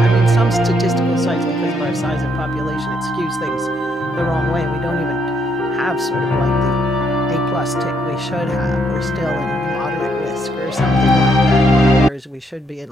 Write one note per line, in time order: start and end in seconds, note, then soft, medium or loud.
0.00 0.40 A#1 soft
0.00 0.40 A#2 medium
0.00 1.78 F3 medium
0.00 0.15 D#4 soft
0.00 1.78 A#4 medium
0.00 1.98 A#4 soft
0.00 0.51 F5 soft
0.00 0.49 G5 medium
0.14 0.33 A#3 soft
0.33 0.52 D#4 soft
0.52 0.87 A#3 medium
0.52 1.61 F5 medium
0.90 1.28 C4 medium
1.27 1.65 D4 medium
1.66 2.02 D#4 medium
1.83 3.99 C3 soft
1.88 5.78 G3 soft
1.92 4.16 D#4 soft
1.97 4.18 D#5 soft
2.02 4.14 C2 soft
2.02 4.15 D#4 soft
2.02 6.28 G5 soft
2.02 4.20 C6 soft
2.74 3.90 D#4 soft
3.47 4.14 G4 soft
3.47 4.14 C5 soft
4.00 6.12 C3 soft
4.04 6.16 A#3 soft
4.09 6.21 F4 soft
4.13 6.27 C2 soft
4.13 6.25 D5 soft
4.18 8.16 F4 soft
4.18 8.95 A#5 soft
4.88 6.03 D4 soft
5.59 6.27 G4 soft
5.59 6.27 A#4 soft
6.13 8.29 C3 soft
6.18 8.45 A#3 soft
6.22 8.38 F4 soft
6.26 8.49 D5 soft
6.30 8.44 C2 soft
6.30 8.16 D5 medium
7.01 8.18 D4 soft
7.75 8.45 F4 soft
7.75 8.45 A#4 soft
8.31 10.72 C3 soft
8.35 10.74 G#3 soft
8.40 10.76 F4 soft
8.44 11.75 C5 soft
8.48 10.74 C2 soft
8.48 10.40 F4 soft
8.48 10.39 C5 soft
9.22 10.47 C4 soft
9.22 10.39 G#5 soft
9.62 9.97 A#4 soft
9.99 10.74 F4 soft
9.99 10.74 G#4 soft
9.99 10.78 C5 medium
10.77 12.09 C2 medium
10.77 12.09 C2 soft
10.77 12.09 C3 medium
10.77 12.09 C3 soft
10.77 12.09 G3 medium
10.77 12.09 D#4 medium
10.77 12.09 G4 medium
10.77 12.09 C5 medium
10.77 11.52 G5 medium
11.03 11.42 C4 soft
11.03 12.09 C4 soft
11.26 12.09 G3 soft
11.26 11.65 D#4 soft
11.51 12.09 D#4 soft
11.51 11.90 G4 soft
11.51 12.09 F5 medium
11.75 12.09 C5 soft
11.99 12.09 G4 soft
11.99 12.09 D#5 soft